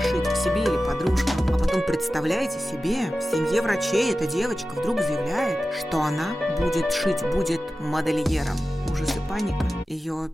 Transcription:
<<
  \new Staff \with { instrumentName = "Flute" } { \time 4/4 \key fis \phrygian \tempo 4 = 146 r8 cis'''4 d'''4 b''4. | r1 | r1 | r1 |
r1 | r1 | }
  \new Staff \with { instrumentName = "Grand piano" } { \time 4/4 \key fis \phrygian b'8 d''8 d''8 b'2 b'8 | cis''8 ais'8 b'8 cis''2 cis''8 | ais'8 cis''8 cis''8 ais'2 b'8 | d''8 b'8 cis''8 d''2 d''8 |
b'8 d''8 d''8 b'2 b'8 | r1 | }
  \new Staff \with { instrumentName = "String section" } { \time 4/4 \key fis \phrygian << { <d b b'>1 | <cis ais ais'>1~ | <cis ais ais'>1 | <d b b'>1~ |
<d b b'>1 | <cis ais ais'>1 | } \\ { fis'1 | fis'1~ | fis'1~ | fis'1~ |
fis'1 | fis'1 | } >> }
  \new Staff \with { instrumentName = "808-style bass" } { \clef bass \time 4/4 \key fis \phrygian b,,2~ b,,16 r16 b,,8 cis,16 b,,16 b,,8 | r1 | r1 | r1 |
r1 | fis,,4. fis,,4 r8 fis,,16 ais,,8. | }
  \new DrumStaff \with { instrumentName = "Drums" } \drummode { \time 4/4 hh8 hh32 hh32 hh32 hh32 r8 <hh ss>8 r8 bd16 <hh sn>16 <hc sn>16 <hh bd>16 bd16 hh32 hh32 | hh32 hh8. r32 r4 r4 r4 | r4 r4 r4 r4 | r4 r4 r4 r4 |
r4 r4 r4 r4 | <cymc hh bd>8 hh16 hh16 r8 hh8 <hc hh sn>8. hh16 r16 bd16 hh8 | }
>>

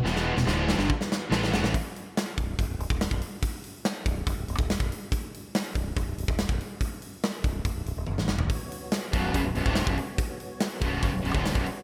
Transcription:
<<
  \new Staff \with { instrumentName = "Tonewheel organ" } { \time 4/4 \key e \major \tempo 4 = 142 <e b fis'>1 | r1 | r1 | r1 |
r1 | <b fis' cis''>1~ | <b fis' cis''>1 | }
  \new Staff \with { instrumentName = "Distorted electric guitar" } { \clef bass \time 4/4 \key e \major <e, b, e>8. <e, b,>16 <d, a, d>8. <g, d>16 r4 <a, e a>8 <e, b,>16 <a, e>16 | r1 | r1 | r1 |
r1 | r1 | r1 | }
  \new Staff \with { instrumentName = "Distorted electric guitar" } { \clef bass \time 4/4 \key e \major <e, b, e>8. <e, b,>16 <d, a, d>8. <g, d>16 r4 <a, e a>8 <e, b,>16 <a, e>16 | r1 | r1 | r1 |
r1 | r4. <b,, fis, b,>8 <fis, cis>16 <b,, fis,>16 <b,, fis,>16 <d, a, d>8 <b,, fis,>16 r8 | r4. <b,, fis, b,>8 <fis, cis>16 <b,, fis,>16 <b,, fis,>16 <d, a, d>8 <b,, fis,>16 r8 | }
  \new Staff \with { instrumentName = "Overdriven electric guitar" } { \clef bass \time 4/4 \key e \major <e, b, e>8. <e, b,>16 <d, a, d>8. <g, d>16 r4 <a, e a>8 <e, b,>16 <a, e>16 | r1 | r1 | r1 |
r1 | r4. <b,, fis, b,>8 <fis, cis>16 <b,, fis,>16 <b,, fis,>16 <d, a, d>8 <b,, fis,>16 r8 | r4. <b,, fis, b,>8 <fis, cis>16 <b,, fis,>16 <b,, fis,>16 <d, a, d>8 <b,, fis,>16 r8 | }
  \new Staff \with { instrumentName = "Fingered electric bass" } { \clef bass \time 4/4 \key e \major e,,8. e,,16 d,,8. g,,16 r4 a,,8 e,,16 a,,16 | r4. b,,,8 fis,,16 b,,,16 b,,,16 d,,8 b,,,16 r8 | r4. b,,,8 fis,,16 b,,,16 b,,,16 d,,8 b,,,16 r8 | r4. b,,,8 fis,,16 b,,,16 b,,,16 d,,8 b,,,16 r8 |
r4. b,,,8 fis,,16 b,,,16 b,,,16 d,,16 fis,,16 a,,16 e,,8 | r4. b,,,8 fis,,16 b,,,16 b,,,16 d,,8 b,,,16 r8 | r4. b,,,8 fis,,16 b,,,16 b,,,16 d,,8 b,,,16 r8 | }
  \new DrumStaff \with { instrumentName = "Drums" } \drummode { \time 4/4 sn16 sn8 sn16 sn8 sn16 sn16 bd16 sn16 sn8 sn16 sn16 sn16 sn16 | <hho bd>8 hho8 <hho sn>8 <hho bd>8 <hho bd>8 hho16 bd16 <hho sn>16 bd16 hho8 | <hho bd>8 hho8 <hho sn>8 <hho bd>8 <hho bd>8 hho16 bd16 <hho sn>16 bd16 hho8 | <hho bd>8 hho8 <hho sn>8 <hho bd>8 <hho bd>8 hho16 bd16 <hho sn>16 bd16 hho8 |
<hho bd>8 hho8 <hho sn>8 <hho bd>8 <hho bd>8 hho8 tommh16 sn16 sn16 tomfh16 | <hho bd>8 hho8 <hho sn>8 <hho bd>8 <hho bd>8 hho16 bd16 <hho sn>16 bd16 hho8 | <hho bd>8 hho8 <hho sn>8 <hho bd>8 <hho bd>8 hho16 bd16 <hho sn>16 bd16 hho8 | }
>>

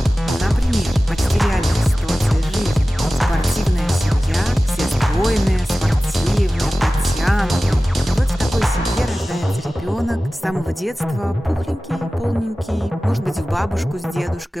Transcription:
<<
  \new Staff \with { instrumentName = "Acid bass" } { \clef bass \time 4/4 \key f \lydian \tempo 4 = 133 r16 e16 g,16 f,16 e16 e,16 e,16 e,16 r16 e16 e,16 e,16 e,16 d,16 e,16 a,16 | f,16 f,16 f16 aes,16 f16 dis16 f,16 aes,16 f,16 f,16 f16 r16 f16 dis16 f,16 r16 | r16 f16 aes,16 g,16 f16 f,16 f,16 f,16 r16 f16 f16 g,16 aes,16 g,16 r16 f,16 | f,16 f,16 f16 aes,16 f16 dis16 f,16 aes,16 f,16 f,16 f16 r16 f16 dis16 f,16 r16 |
r16 f16 aes,16 g,16 f16 f,16 f,16 f,16 r16 f16 aes,16 f,16 aes,16 f16 r16 dis,16 | e,16 e,16 e16 g,16 e16 d16 e,16 g,16 e,16 e,16 e16 r16 e16 d16 e,16 r16 | r16 e16 g,16 f,16 e16 e,16 e,16 e,16 r16 e16 e16 f,16 g,16 f,16 r16 e,16 | e,16 e,16 e16 g,16 e16 d16 e,16 g,16 e,16 e,16 e16 r16 e16 d16 e,16 r16 | }
  \new Staff \with { instrumentName = "Detuned saw bass" } { \clef bass \time 4/4 \key f \lydian r8 e,16 e,,16 r8 e,,16 e,,16 r8 b,,16 e,,16 r16 a,,16 a,,16 a,,16 | r8 f,,16 f,,16 r8 f,,16 f,,16 r8 f,,16 f,,16 r16 f,,16 f,,16 f,,16 | r8 f,16 f,,16 r8 f,,16 f,,16 r8 c,16 f,,16 r16 aes,,16 aes,,16 aes,,16 | r8 f,,16 f,,16 r8 f,,16 f,,16 r8 f,,16 f,,16 r16 f,,16 f,,16 f,,16 |
r8 f,16 f,,16 r8 f,,16 f,,16 r8 c,16 f,,16 r16 ais,,16 ais,,16 ais,,16 | r1 | r1 | r1 | }
  \new DrumStaff \with { instrumentName = "Drums" } \drummode { \time 4/4 <hh bd cymr tamb>16 <hh cymr>16 <hho cymr tamb>16 <hh cymr tamb>16 <hh bd cymr tamb>16 <hh cymr>16 <hho cymr tamb>16 <hh cymr tamb>16 <hh bd cymr tamb>16 <hh cymr>16 <hho cymr tamb>16 <hh cymr tamb>16 <hc hh bd cymr tamb>16 <hh cymr>16 <hho cymr tamb>16 <hh cymr tamb>16 | <hh bd cymr>16 <hh cymr>16 <hho cymr tamb>16 <hh cymr tamb>16 <hh bd cymr tamb>16 <hh cymr>16 <hho cymr tamb>16 <hh cymr tamb>16 <hh bd cymr tamb>16 <hh cymr>16 <hho cymr tamb>16 <hh cymr tamb>16 <hc hh bd cymr>16 <hh cymr>16 <hho cymr tamb>16 <hh cymr tamb>16 | <hh bd cymr>16 <hh cymr>16 <hho cymr tamb>16 <hh cymr tamb>16 <hh bd cymr tamb>16 <hh cymr>16 <hho cymr tamb>16 <hh cymr tamb>16 <hh bd cymr tamb>16 <hh cymr>16 <hho cymr tamb>16 <hh cymr tamb>16 <hc hh bd cymr tamb>16 <hh cymr>16 <hho cymr tamb>16 <hh cymr tamb>16 | <hh bd cymr>16 <hh cymr>16 <hho cymr tamb>16 <hh cymr tamb>16 <hh bd cymr tamb>16 <hh cymr>16 <hho cymr tamb>16 <hh cymr tamb>16 <hh bd cymr tamb>16 <hh cymr>16 <hho cymr tamb>16 <hh cymr tamb>16 <hc hh bd cymr>16 <hh cymr>16 <hho cymr tamb>16 <hh cymr tamb>16 |
<hh bd cymr tamb>16 <hh cymr>16 <hho cymr tamb>16 <hh cymr tamb>16 <hh bd cymr tamb>16 <hh cymr>16 <hho cymr tamb>16 <hh cymr tamb>16 <hh bd cymr tamb>16 <hh cymr>16 <hho cymr tamb>16 <hh cymr tamb>16 <hc hh bd cymr tamb>16 <hh cymr>16 <hho cymr tamb>16 <hh cymr tamb>16 | cymc4 r4 r4 r4 | r4 r4 r4 r4 | r4 r4 r4 r4 | }
>>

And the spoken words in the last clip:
Например, почти реальная ситуация из жизни. Спортивная семья, все стройные, спортивные, подтянутые. И вот в такой семье рождается ребенок с самого детства пухленький, полненький, может быть в бабушку с дедушкой,